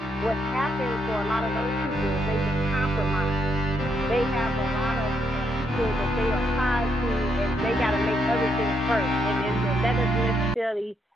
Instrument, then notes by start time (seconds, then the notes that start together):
pipe organ
0.00 C2 C3 G3 D#4 G4
1.42 C5
1.90 G1 G2 G3 D4 G4 B4
3.31 D5
3.77 D#1 D#2 G3 C4 G4 C5
5.20 A#4
5.67 D1 D2 B3 D4 F4 B4
7.09 D5
7.57 C2 C3 C4 D#4 G4 D#5
8.51 F5
8.98 G5
9.44 B1 B2 G#3 D4 F4
9.92 F5
10.39 D5